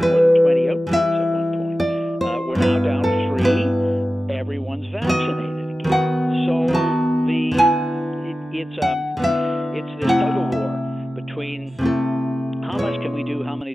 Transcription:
nylon-string guitar
Already playing: E3 G3
0.01 E4 B4
0.87 E3 G3
0.91 E4 E5
1.80 D5
2.21 C5
2.55 G2 B3
2.60 E4 B4
3.04 A4
3.38 G2 B3
3.43 E4 B4
5.02 D#3 B3
5.07 F#4 D#5
5.84 D#3 B3
5.89 F#4 F#5
6.68 D#3 B3
6.73 F#4 A5
7.51 D3 B3
7.57 E4 G#5
8.82 F#5
9.17 D3 B3
9.22 E4 E5
10.02 C3 A3
10.07 E4 F#5
10.52 E5
11.79 C3 A3
11.83 E4 A4
12.72 B2 G#3
12.78 E4 C#5

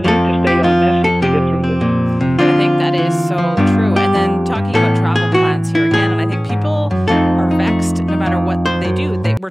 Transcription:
hollow-body jazz guitar
0.04 F2 F3 A3 C4 A4
0.47 G4
0.63 F3 F4
1.04 A4
1.22 C3 G4
1.64 C4
1.81 A#2
2.21 C3
2.39 D3 F3 C4 D4 F4
2.98 E3
3.38 F3
3.57 G2 G3 B3 D4
3.96 G4
4.15 F2
4.55 G2
4.74 A2 E3 B3 C#4 A4
5.16 G#4
5.32 E3 F#4
5.75 E4
5.91 A2 G#4
6.32 C#4
6.49 G#2
6.91 F#2
7.08 F2 A3 C4 D#4 A4
7.51 D#4
7.67 A3
8.08 D#4
8.26 F2
8.66 C5
8.85 F#2
9.24 A2

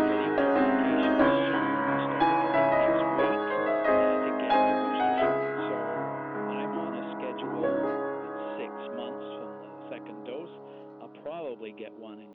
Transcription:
upright piano
Already playing: G#2 C3 C4 D#4 E4 F#4
0.24 D#3
0.38 C#4
0.55 G#2 C4
0.88 D#3
1.03 D#4
1.19 C#2 E3 C#4
1.53 G#2
1.87 C#3
2.20 E3 G#5
2.53 C#3 E5
2.72 D#5
2.87 E3
3.19 G#2 G#4 C#5
3.50 C5
3.56 D#3
3.66 E5
3.84 C4 G#4 C5 D#5
4.21 D#4
4.50 C5 D#5 G#5
4.55 C4
5.00 F#5
5.17 G#4 E5
5.22 C#2
5.58 G#2
5.96 C#3
6.35 G#3
6.75 E3
7.42 C#2
7.50 G#2
7.59 E3
7.63 C#4 C#5
7.74 D#4
7.83 G#4

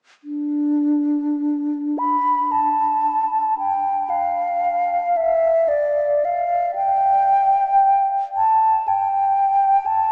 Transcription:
flute
0.24 D4
1.98 B5
2.52 A5
3.58 G5
4.10 F5
5.17 E5
5.68 D5
6.25 F5
6.75 G5
8.36 A5
8.88 G5
9.86 A5

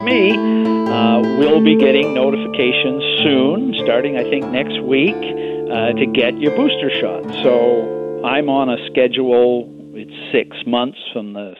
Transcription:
steel-string acoustic guitar
Already playing: A2
0.10 E4
0.30 A3 G4
0.65 E4
0.86 A2 G4
1.23 G4
1.42 A3 A4
1.79 C5
2.03 D2 D5
2.61 D3
3.18 A2
3.78 D3 C5
4.19 E4
4.41 D2 E4
5.07 D3 F4
5.74 A2
6.19 E4
6.45 D3 C5
6.94 E4
7.23 D2
7.28 D3
7.33 E4
7.38 F4
7.44 C5

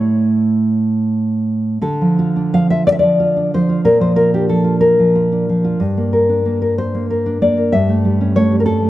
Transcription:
nylon-string guitar
Already playing: A2 A3 E4 C#5
1.82 D3 A4
2.01 F3
2.19 F4
2.36 D4
2.54 F3 F5
2.70 F4 E5
2.87 D5
2.92 E5
2.99 F3 D5
3.20 F4
3.37 D4
3.54 F3 C5
3.69 F4
3.85 A#2 A#4
4.00 F3 C5
4.16 F4 A#4
4.34 D4 G4
4.49 F3 A4
4.64 F4
4.81 A#4
4.99 F3
5.15 F4
5.32 D4
5.49 F3
5.64 F4
5.80 G2
5.97 A#3
6.13 A#4
6.29 D4
6.45 A#3
6.62 A#4
6.78 C5
6.95 A#3
7.10 A#4
7.26 D4
7.42 A#3 D5
7.57 A#4
7.72 G2 E5
7.89 A3
8.05 G3
8.21 C#4
8.36 A3 C#5
8.52 G3
8.60 A#4
8.66 A4
8.82 A3

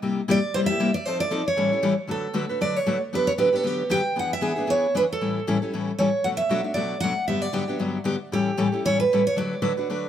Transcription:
steel-string acoustic guitar
0.02 C3 G3 A#3 E4 G4
0.28 C3 G3 A#3 E4 G4 D5
0.54 C3 G3 A#3 E4 G4 C5
0.66 G4 E5
0.71 A#3 E4
0.80 C3 G3 A#3 E4 G4
0.94 D5
1.06 F3 C4 D#4 A4 C5
1.20 D5
1.31 F3 C4 D#4 A4
1.48 C#5
1.57 A2 E3 G3 C#4 E4 A4
1.72 G3 C#4 E4 A4
1.82 A2 E3 G3 C#4 E4 A4
2.07 D3 F#3 A3 D4 F#4 A4 B4
2.33 D3 F#3 A3 D4 F#4 B4
2.49 A3 D4 F#4 B4
2.61 D3 F#3 A3 D4 F#4 B4 D5
2.76 C#5
2.86 D3 F#3 A3 D4 F#4 B4
3.13 D3 F#3 B3 D4 G4 B4
3.27 C#5
3.38 D3 F#3 B3 D4 G4 B4
3.53 B3 D4 G4 A4
3.63 D3 F#3 B3 D4 G4
3.90 D3 F#3 B3 D4 G4 G5
4.16 E3 B3 D4 G#4 F#5
4.33 E5
4.41 E3 B3 D4 G#4
4.56 B3 D4 G#4
4.67 E3 B3 D4 G#4 C#5
4.95 E3 B3 D4 G#4 B4
5.12 A4
5.21 A2 E3 G3 C#4 E4 A4
5.47 A2 E3 G3 C#4 E4 A4
5.62 G3 C#4 E4 A4
5.73 A2 E3 G3 C#4 E4 A4
5.99 A2 E3 G3 C#4 E4 A4 C#5
6.24 B2 F#3 A3 D4 F#4 F#5
6.37 E5
6.49 B2 F#3 A3 D4 F#4
6.64 A3 D4 F#4
6.74 B2 F#3 A3 D4 F#4 D5
7.00 B2 F#3 A3 D4 F#4 F#5
7.28 G2 D3 F#3 B3 D4 G4 E5
7.42 D5
7.53 G2 D3 F#3 B3 D4 G4
7.68 F#3 B3 D4 G4
7.79 G2 D3 F#3 B3 D4 G4
8.04 G2 D3 F#3 B3 D4 G4
8.32 A2 E3 G3 C#4 E4 G4 A4
8.57 A2 E3 G3 C#4 E4 A4
8.72 G3 C#4 E4 A4
8.85 A2 E3 G3 C#4 E4 A4 C#5
9.00 B4
9.13 A2 E3 G3 C#4 E4 A4
9.27 C#5
9.36 D3 F#3 A3 D4 F#4 B4 D5
9.62 D3 F#3 A3 D4 F#4 B4
9.77 A3 D4 F#4 B4
9.90 D3 F#3 A3 D4 F#4 B4

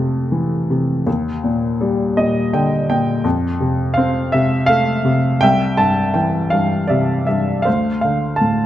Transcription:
grand piano
Already playing: F2 C3 A3
0.32 E3
0.70 C3
1.06 D#2
1.44 A#2
1.81 G3
2.17 A#2 D#5
2.53 D3 G5
2.89 A#2 G5
3.24 F2
3.61 C3
3.94 C4 F5
4.32 C3 E5
4.66 A3 F5
5.05 C3
5.41 C2 E5 G5
5.77 G2 A5
6.14 E3 G5
6.50 G2 F5
6.88 C3 D5 E5
7.27 G2 E5
7.62 C5 F5
7.67 D2
8.01 D3 F5
8.36 A5
8.41 A2

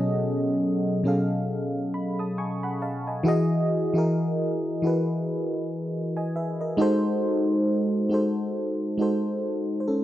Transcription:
fm electric piano
Already playing: B2 F#3 C#4 G#4 A4 C#5 D#5 F#5
1.04 B2 F#3 C#4 G#4 A4
1.08 F5
1.94 B5
2.19 A5 D#6
2.38 G#5 C#6
2.63 F#5 B5
2.82 D#5 F5 A5
3.07 D#5 G#5
3.23 E3 E4 F#4 G#4
3.28 D#5
3.94 E3 E4 F#4 G#4
3.98 A#4
4.82 E3 E4 F#4 G#4
4.87 B4
6.17 D#5 G#5
6.36 B4 E5
6.61 A#4 D#5
6.77 G#3 D#4 F#4 A4
6.82 C5
8.09 G#3 D#4 F#4 A4
8.14 C5
8.98 G#3 D#4 F#4 A4
9.02 C5
9.80 C5
9.88 C#4 A4

